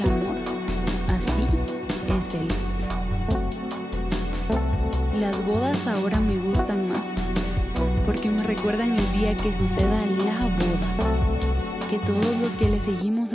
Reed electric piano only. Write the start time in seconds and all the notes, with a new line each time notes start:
0.04 B3 E4
0.10 F#4
1.26 B3 E4
1.32 B4
3.29 A3 C4
3.35 F#4
4.50 A3 C4
4.56 A4
6.53 B3 E4
6.59 F#4
7.75 B3 E4
7.81 B4
9.77 A3 C4
9.83 F#4
10.99 A3 C4
11.05 A4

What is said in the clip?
amor, así es Él. Las bodas ahora me gustan más, porque me recuerdan el día que suceda la boda, que todos los que le seguimos